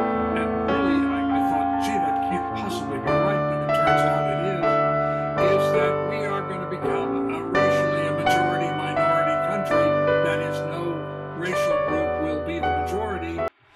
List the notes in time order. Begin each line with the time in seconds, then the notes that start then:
Already playing: A1 A3 B3 E4 D5 E5 G5 B5
0.12 E2
0.31 E4
0.51 E2
0.68 A1 C#4
0.91 F4
1.10 F5
1.30 G5
1.52 F5
1.73 A5
1.93 G5
2.11 F5
2.31 F4
2.50 A2
2.70 F4
2.89 A2
3.05 D2 D4 E4 A4 D5
3.69 E5
3.85 D2 D4 E4 A4 D5 F#5
4.61 D2 D4 E4 A4 D5 E5
5.36 G1 B3 D4 G4 A4 D5
5.74 A4
6.81 A1 B3 C#4 G4 A4
7.53 G1 B3 D4 F#4 B4 D5
8.24 G1 B3 D4 F#4 B4 F#5
8.96 E5
9.70 G1 B3 D4 E4 B4 D5
10.07 B4
11.53 D5
11.71 C#5
11.86 E2 B3 F#4 G#4 B4 D5
12.60 E2 B3 F#4 G#4 B4 F#5
13.36 E2 B3 F#4 G#4 B4 E5